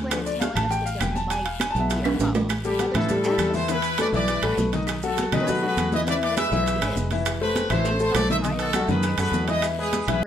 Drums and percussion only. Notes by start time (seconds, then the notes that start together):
0.11 high bongo, high conga, high timbale, long guiro, claves, maracas
0.26 high conga, maracas
0.41 high bongo, high conga, high timbale, short guiro, maracas
0.56 high conga, low conga, high timbale, short guiro, claves, maracas
0.71 high bongo, high conga, long guiro, maracas
0.86 high bongo, high conga, maracas
1.00 high bongo, low bongo, high conga, high timbale, short guiro, claves, maracas
1.16 high bongo, high conga, short guiro, maracas
1.30 high bongo, high conga, high timbale, long guiro, maracas
1.45 high conga, high timbale
1.60 high bongo, high conga, high timbale, short guiro, claves, maracas
1.74 high bongo, high conga, short guiro, maracas
1.89 high bongo, high conga, high timbale, long guiro, maracas
2.04 high bongo, high conga, high timbale, claves
2.14 low bongo
2.20 high conga, high timbale, short guiro, maracas
2.25 low bongo
2.35 low bongo, high conga, low timbale, short guiro, maracas
2.49 high bongo, high conga, high timbale, long guiro, claves, maracas
2.64 high conga, maracas
2.79 high bongo, high conga, high timbale, short guiro, maracas
2.94 high conga, low conga, high timbale, short guiro, claves, maracas
3.09 high bongo, high conga, low conga, long guiro, maracas
3.24 high conga, maracas
3.38 high bongo, low bongo, high conga, high timbale, short guiro, claves, maracas
3.54 high bongo, high conga, short guiro, maracas
3.68 high bongo, high conga, high timbale, long guiro, maracas
3.82 high conga, high timbale, maracas
3.98 high bongo, high conga, high timbale, short guiro, claves, maracas
4.13 high conga, short guiro, maracas
4.28 high bongo, high conga, high timbale, long guiro, maracas
4.42 high bongo, high conga, high timbale, claves
4.57 high bongo, low bongo, high conga, low timbale, short guiro, maracas
4.72 high bongo, high timbale, short guiro, maracas
4.87 high bongo, high conga, high timbale, long guiro, claves, maracas
5.03 high conga, maracas
5.17 high bongo, high conga, high timbale, short guiro, maracas
5.32 high bongo, high conga, low conga, high timbale, short guiro, claves, maracas
5.47 high bongo, high conga, low conga, long guiro, maracas
5.62 high bongo, high conga
5.77 high bongo, low bongo, high conga, high timbale, short guiro, claves, maracas
5.92 high bongo, high conga, short guiro, maracas
6.07 high bongo, high timbale, long guiro, maracas
6.22 high conga, high timbale
6.37 high bongo, high conga, high timbale, short guiro, claves, maracas
6.51 high bongo, high conga, short guiro, maracas
6.66 high bongo, high conga, high timbale, long guiro, maracas
6.80 high bongo, high conga, high timbale, claves, maracas
6.96 high bongo, low bongo, high conga, short guiro, maracas
7.10 high bongo, high conga, high timbale, short guiro, maracas
7.25 high bongo, high conga, high timbale, long guiro, claves, maracas
7.42 high conga
7.55 high bongo, high conga, high timbale, short guiro, maracas
7.70 high conga, low conga, high timbale, short guiro, claves, maracas
7.85 high bongo, high conga, long guiro, maracas
7.99 high bongo, high conga, maracas
8.14 high bongo, low bongo, high conga, high timbale, low timbale, short guiro, claves, maracas
8.29 high bongo, high conga, short guiro, maracas
8.44 high bongo, high conga, high timbale, long guiro, maracas
8.59 high conga, high timbale, maracas
8.73 high bongo, high conga, high timbale, short guiro, claves, maracas
8.88 high conga, short guiro, maracas
9.03 high bongo, high conga, high timbale, long guiro, maracas
9.18 high bongo, high conga, high timbale, claves, maracas
9.33 high bongo, low bongo, high conga, short guiro, maracas
9.47 high bongo, high conga, high timbale, short guiro, maracas
9.62 high bongo, high conga, high timbale, long guiro, claves, maracas
9.78 high conga
9.92 high bongo, high conga, high timbale, short guiro, maracas
10.07 high bongo, high conga, low conga, high timbale, short guiro, claves, maracas